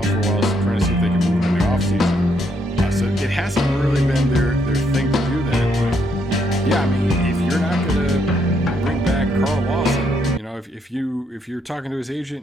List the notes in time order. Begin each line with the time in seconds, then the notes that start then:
Already playing: A#3 G4 D5
0.02 G1 G2, closed hi-hat
0.23 closed hi-hat
0.42 snare, closed hi-hat
0.81 F2 F3, kick, closed hi-hat, low conga
1.20 closed hi-hat, high conga
1.41 snare
1.59 G1 G2, kick, closed hi-hat
1.79 closed hi-hat, high conga, low conga
1.99 F1 F2, snare, closed hi-hat
2.38 G1 G2, closed hi-hat, low conga
2.78 G1 G2, kick, closed hi-hat
2.97 high conga
3.17 G1, closed hi-hat
3.56 C#2 C#3, snare, closed hi-hat
3.95 closed hi-hat, low conga
4.15 closed hi-hat
4.35 kick, closed hi-hat, high conga
4.74 closed hi-hat
4.94 closed hi-hat, high conga, low conga
5.13 snare, closed hi-hat
5.52 A#1 A#2, kick, closed hi-hat, low conga
5.74 closed hi-hat
5.92 G1 G2, kick, closed hi-hat
6.13 high conga
6.31 G1 G2, closed hi-hat
6.51 closed hi-hat
6.71 snare, closed hi-hat
7.10 F2 F3, kick, closed hi-hat, low conga
7.50 closed hi-hat, high conga
7.70 snare
7.89 G1 G2, kick, closed hi-hat
8.08 closed hi-hat, low conga
8.27 F1 F2, high tom
8.48 high conga
8.66 G1 G2, mid tom, low conga
8.86 floor tom
9.06 G1 G2, kick, closed hi-hat
9.27 high conga
9.46 G1 G2, closed hi-hat
9.85 C#2 C#3, snare, closed hi-hat
10.24 closed hi-hat, low conga